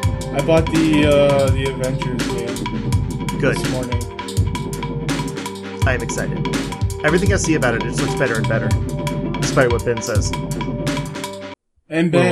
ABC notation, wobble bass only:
X:1
M:4/4
L:1/8
Q:1/4=166
K:Gm
V:1 name="Wobble bass" clef=bass
G,,,4- G,,, G,,, G,,, D,,, | G,,,4- G,,, z F,,,2 | G,,,4- G,,, z3 | G,,,4- G,,, z3 |
G,,,4- G,,, z2 B,,, | G,,,4- G,,, z F,,,2 | G,,,4- G,,, z3 | G,,,4- G,,, z3 |]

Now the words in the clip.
I bought the, uh, the Avengers game. Good. This morning. I am excited. Everything I see about it, it just looks better and better. Despite what Ben says. And Ben.